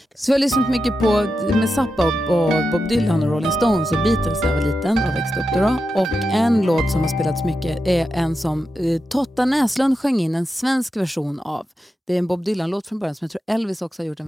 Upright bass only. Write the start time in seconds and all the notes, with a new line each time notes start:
0.50 C2
1.49 G2
1.98 D2
2.95 A1
3.43 G1
3.92 G1
4.43 D2
4.95 C2
6.12 G2
6.78 C2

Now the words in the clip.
Så jag har lyssnat mycket på med Zappa och, Bob Dylan och Rolling Stones och Beatles när jag var liten och växte upp. Då. Och en låt som har spelats mycket är en som eh, Totta Näslund sjöng in en svensk version av. Det är en Bob Dylan-låt från början som jag tror Elvis också har gjort en